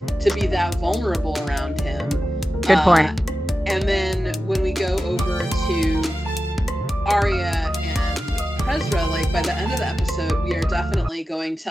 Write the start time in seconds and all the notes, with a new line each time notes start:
Already playing: D3 F3 A3 F4 A4
0.08 D2 D4 D5, kick, closed hi-hat
0.30 cross-stick, closed hi-hat
0.41 F2 D#4 D#5, kick
0.51 F4 F5
0.72 D2, kick, closed hi-hat
0.84 D#4 D#5
0.94 closed hi-hat
1.15 D2 D4 D5, kick, closed hi-hat
1.36 D3 F4 F5, snare, clap, closed hi-hat
1.47 D2, kick
1.57 D#4 D#5, closed hi-hat
1.77 D2 D3 F3 A3 D4 F4 A4 D5, kick, closed hi-hat
2.00 D3, cross-stick
2.11 D2 C4 C5, kick, closed hi-hat
2.21 C4 C5
2.33 C2
2.43 D2, kick, closed hi-hat
2.54 A#3 A#4
2.64 snare, clap, closed hi-hat
2.85 A3 A4
2.96 F2, closed hi-hat
3.06 D2
3.18 D2, kick
3.27 C4 C5, cross-stick, closed hi-hat
3.39 F2
3.49 D2 D4 D5, kick, closed hi-hat
3.70 F2, cross-stick, closed hi-hat
3.81 D2 D#4 D#5, kick
3.91 F4 F5
4.13 A2, kick, closed hi-hat
4.24 D#4 D#5
4.34 closed hi-hat
4.55 D2 D4 D5, kick, closed hi-hat
4.76 F2 F4 F5, snare, clap, closed hi-hat
4.88 D2, kick
4.98 A3 A4, snare, closed hi-hat
5.09 D3
5.17 D2 D3 F3 A3 F4 A4 D5 G5 D6, kick, closed hi-hat
5.40 D3, cross-stick
5.51 D2 C5 C6, kick, closed hi-hat
5.62 C5 C6
5.83 D2, kick, closed hi-hat
5.94 A#4 A#5
6.04 F5, snare, clap, closed hi-hat
6.25 A4 A5
6.37 closed hi-hat
6.58 D2, kick
6.68 C5 C6, cross-stick, closed hi-hat
6.79 D3
6.89 D2 D5 D6, kick, closed hi-hat
7.11 cross-stick, closed hi-hat
7.22 F2 D#5 D#6, kick
7.32 F5 F6
7.53 D2, kick, closed hi-hat
7.65 D#5 D#6
7.74 F5, closed hi-hat
7.96 D2 D5 D6, kick, closed hi-hat
8.17 D3 F5 F6, snare, clap, closed hi-hat
8.28 D2, kick
8.38 D#5 D#6, closed hi-hat
8.58 D2 D3 F3 A3 F4 A4 D5 G5 D6, kick, closed hi-hat
8.81 D3, cross-stick
8.92 D2 C5 C6, kick, closed hi-hat
9.02 C5 C6
9.13 C2
9.23 D2, kick, closed hi-hat
9.35 A#4 A#5
9.45 F5, snare, clap, closed hi-hat
9.66 A4 A5
9.77 F2, closed hi-hat
9.87 D2
9.99 D2, kick
10.08 C5 C6, cross-stick, closed hi-hat
10.20 F2
10.30 D2 D5 D6, kick
10.51 F2, cross-stick
10.62 D2 D#5 D#6, kick
10.72 F5 F6
10.94 A2, kick
11.05 D#5 D#6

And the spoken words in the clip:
to be that vulnerable around him. Good point. Uh, and then when we go over to Aria and Prezra, like by the end of the episode, we are definitely going to